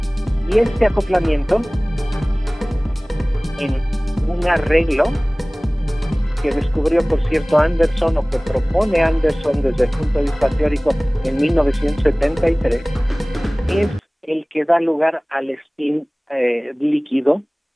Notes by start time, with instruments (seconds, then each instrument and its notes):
Already playing: sub bass E1, tonewheel organ D4 G4 G5
0.02 open hi-hat, muted conga, high conga, shaker
0.17 closed hi-hat, high conga, shaker
0.26 sub bass E1, tonewheel organ D4 G4 E5, kick, closed hi-hat, high conga, shaker
0.41 muted conga
0.52 open hi-hat, djembe slap, shaker
0.64 sub bass E1, cross-stick, closed hi-hat, muted conga, high conga, djembe tone, low conga, djembe bass, shaker
0.76 kick, closed hi-hat, shaker
0.89 kick, muted conga
1.00 tonewheel organ D4 G4 E5, open hi-hat, shaker
1.14 sub bass E1, tonewheel organ D4 G4 G5, cross-stick, closed hi-hat, mid tom, muted conga, shaker
1.25 kick, closed hi-hat, djembe slap, shaker
1.48 sub bass D1, cross-stick, open hi-hat, muted conga, high conga, low conga, shaker
1.63 closed hi-hat, djembe tone, shaker
1.72 kick, closed hi-hat, muted conga, high conga, shaker
1.88 sub bass E1, mid tom
1.97 open hi-hat, muted conga, djembe tone, shaker
2.12 closed hi-hat, mid tom, djembe slap, shaker
2.22 sub bass E1, tonewheel organ D4 G4 E5, kick, closed hi-hat, high conga, shaker
2.36 muted conga
2.47 open hi-hat, djembe slap, shaker
2.61 sub bass E1, cross-stick, closed hi-hat, muted conga, high conga, djembe tone, shaker
2.71 kick, closed hi-hat, shaker
2.85 kick, muted conga
2.95 tonewheel organ D4 G4 E5, open hi-hat, shaker
3.09 sub bass E1, tonewheel organ D4 G4 G5, cross-stick, closed hi-hat, mid tom, muted conga, high conga, shaker
3.20 kick, cross-stick, closed hi-hat, shaker
3.34 djembe slap, djembe bass
3.44 sub bass D1, open hi-hat, muted conga, high conga, low conga, shaker
3.59 closed hi-hat, mid tom, shaker
3.68 kick, closed hi-hat, muted conga, shaker
3.83 sub bass E1
3.93 open hi-hat, muted conga, high conga, shaker
4.07 closed hi-hat, high conga, shaker
4.17 sub bass E1, tonewheel organ D4 G4 E5, kick, closed hi-hat, high conga, shaker
4.31 muted conga
4.42 open hi-hat, djembe slap, shaker
4.56 sub bass E1, cross-stick, closed hi-hat, muted conga, djembe tone, high conga, low conga, djembe bass, shaker
4.66 kick, closed hi-hat, shaker
4.80 kick, muted conga
4.90 tonewheel organ D4 G4 E5, open hi-hat, shaker
5.04 sub bass E1, tonewheel organ D4 G4 G5, cross-stick, closed hi-hat, mid tom, muted conga, high conga, shaker
5.15 kick, closed hi-hat, djembe slap, shaker
5.39 sub bass D1, cross-stick, open hi-hat, muted conga, high conga, low conga, shaker
5.54 closed hi-hat, djembe tone, shaker
5.64 kick, closed hi-hat, muted conga, high conga, shaker
5.78 sub bass E1, mid tom
5.88 open hi-hat, muted conga, djembe tone, shaker
6.02 closed hi-hat, mid tom, djembe slap, shaker
6.11 sub bass E1, tonewheel organ C4 B4 E5, kick, closed hi-hat, high conga, shaker
6.26 muted conga
6.37 open hi-hat, djembe slap, shaker
6.51 sub bass E1, cross-stick, closed hi-hat, muted conga, high conga, djembe tone, shaker
6.61 kick, closed hi-hat, shaker
6.75 kick, muted conga
6.85 tonewheel organ C4 B4 E5, open hi-hat, shaker
6.99 sub bass E1, tonewheel organ C4 B4 G5, cross-stick, closed hi-hat, mid tom, muted conga, high conga, shaker
7.10 kick, cross-stick, closed hi-hat, shaker
7.25 djembe slap, djembe bass
7.33 sub bass D1, open hi-hat, muted conga, high conga, low conga, shaker
7.49 closed hi-hat, mid tom, shaker
7.58 kick, closed hi-hat, muted conga, shaker
7.73 sub bass E1
7.83 open hi-hat, muted conga, high conga, shaker
7.97 closed hi-hat, high conga, shaker
8.07 sub bass E1, tonewheel organ C4 B4 E5, kick, closed hi-hat, high conga, shaker
8.21 muted conga
8.32 open hi-hat, djembe slap, shaker
8.46 sub bass E1, cross-stick, closed hi-hat, muted conga, high conga, djembe tone, low conga, djembe bass, shaker
8.56 kick, closed hi-hat, shaker
8.71 kick, muted conga
8.80 tonewheel organ C4 B4 E5, open hi-hat, shaker
8.95 sub bass E1, tonewheel organ C4 B4 G5, cross-stick, closed hi-hat, mid tom, muted conga, shaker
9.05 kick, closed hi-hat, djembe slap, shaker
9.29 sub bass D1, cross-stick, open hi-hat, muted conga, high conga, low conga, shaker
9.44 closed hi-hat, djembe tone, shaker
9.53 kick, closed hi-hat, muted conga, high conga, shaker
9.68 sub bass E1, mid tom
9.78 open hi-hat, muted conga, djembe tone, shaker
9.93 closed hi-hat, mid tom, djembe slap, shaker
10.02 sub bass E1, tonewheel organ C4 B4 E5, kick, closed hi-hat, high conga, shaker
10.17 muted conga
10.27 open hi-hat, djembe slap, shaker
10.41 sub bass E1, cross-stick, closed hi-hat, muted conga, djembe tone, high conga, shaker
10.51 kick, closed hi-hat, shaker
10.66 kick, muted conga
10.76 tonewheel organ C4 B4 E5, open hi-hat, shaker
10.90 sub bass E1, tonewheel organ C4 B4 G5, cross-stick, closed hi-hat, mid tom, muted conga, high conga, shaker
11.00 kick, cross-stick, closed hi-hat, shaker
11.15 djembe slap, djembe bass
11.24 sub bass D1, open hi-hat, muted conga, high conga, low conga, shaker
11.39 closed hi-hat, mid tom, shaker
11.49 kick, closed hi-hat, muted conga, shaker
11.63 sub bass E1
11.73 open hi-hat, muted conga, high conga, shaker
11.88 closed hi-hat, high conga, shaker
11.98 sub bass E1, tonewheel organ C4 B4 E5, kick, closed hi-hat, high conga, shaker
12.12 muted conga, djembe tone
12.23 open hi-hat, djembe slap, shaker
12.36 sub bass E1, cross-stick, closed hi-hat, muted conga, djembe tone, high conga, low conga, djembe bass, shaker
12.47 kick, closed hi-hat, shaker
12.61 kick, muted conga
12.71 tonewheel organ C4 B4 E5, open hi-hat, shaker
12.85 sub bass E1, tonewheel organ C4 B4 G5, cross-stick, closed hi-hat, mid tom, muted conga, high conga, shaker
12.95 kick, closed hi-hat, high tom, djembe slap, shaker
13.10 snare
13.20 sub bass D1, cross-stick, open hi-hat, muted conga, high conga, low conga, shaker
13.34 snare, closed hi-hat, djembe tone, shaker
13.44 kick, snare, closed hi-hat, muted conga, high conga, shaker
13.58 sub bass E2, cross-stick, mid tom
13.68 snare, open hi-hat, muted conga, djembe tone, shaker
13.83 closed hi-hat, mid tom, djembe slap, shaker
13.93 tonewheel organ D4 G4 E5, sub drop, high conga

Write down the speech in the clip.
Y este acoplamiento, en un arreglo que descubrió, por cierto, Anderson o que propone Anderson desde el punto de vista teórico en 1973, es el que da lugar al spin eh, líquido